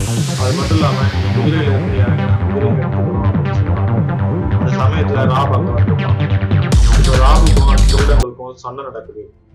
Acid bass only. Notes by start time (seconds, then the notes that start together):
0.07 A#2
0.17 G2
0.28 F3
0.38 G2
0.49 G3
0.59 G1
0.70 G2
0.81 G2
0.92 G3
1.02 G2
1.13 F2
1.23 G2
1.34 A#2
1.44 G2
1.55 F3
1.65 G2
1.76 G3
1.86 G1
1.97 G2
2.07 G2
2.18 G3
2.28 G2
2.40 F2
2.50 G2
2.61 A#2
2.71 G2
2.82 F3
2.92 G2
3.03 G3
3.13 G1
3.24 G2
3.34 G2
3.45 G3
3.55 G2
3.66 F2
3.76 G2
3.88 A#2
3.98 G2
4.09 F3
4.19 G2
4.30 G3
4.40 G1
4.51 G2
4.61 G2
4.72 G3
4.82 G2
4.93 F2
5.03 G2
5.14 A#2
5.24 G2
5.35 F3
5.46 G2
5.56 G3
5.67 G1
5.78 G2
5.88 G2
5.99 G3
6.09 G2
6.20 D3
6.30 G2
6.41 G2
6.51 G2
6.62 F3
6.72 G2
6.83 A#2
6.93 G2
7.04 F3
7.15 G2
7.26 G3
7.36 G1
7.47 G2
7.57 G2
7.68 G3
7.78 G2
7.89 F2
7.99 G2
8.10 A#2